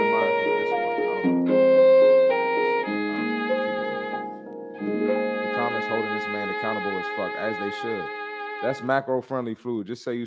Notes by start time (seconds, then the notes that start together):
Already playing: A#2 G#3 A#4
0.21 C#5
0.46 G#4
0.71 F5
0.98 G#4
1.23 F2
1.49 G#3 C5
1.76 C5
2.02 G#4
2.29 A#4 G5
2.57 G#4
2.86 G#2 G#4
3.18 A#3
3.49 C5
3.80 A#4
4.13 G#5
4.46 A#4
4.80 G#2 G#4
4.87 G#3
4.94 A#3
5.01 G#4
5.08 C5
5.15 G#5